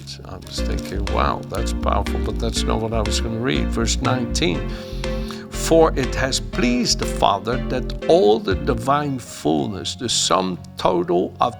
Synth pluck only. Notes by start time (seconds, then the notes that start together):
0.58 A#3 D4 F4 C5
1.07 A#3 D4 F4 C5
1.57 A#3 D4 F4 C5
2.06 A#3 D4 F4 G4
2.56 A#3 D4 F4 A4
3.05 A#3 D4 F4 C5
3.55 A#3 D4 F4 C5
4.04 A#3 D4 F4 C5
4.54 A3 F4 G4 C5
5.04 A3 F4 G4 C5
5.53 A3 F4 G4 D5
6.03 A3 F4 G4 C5
6.53 A3 F4 G4 D#5
7.02 A3 F4 G4 C5
7.52 A3 F4 G4 D5
8.02 A3 F4 G4 C5
8.51 A#3 D4 F4 C5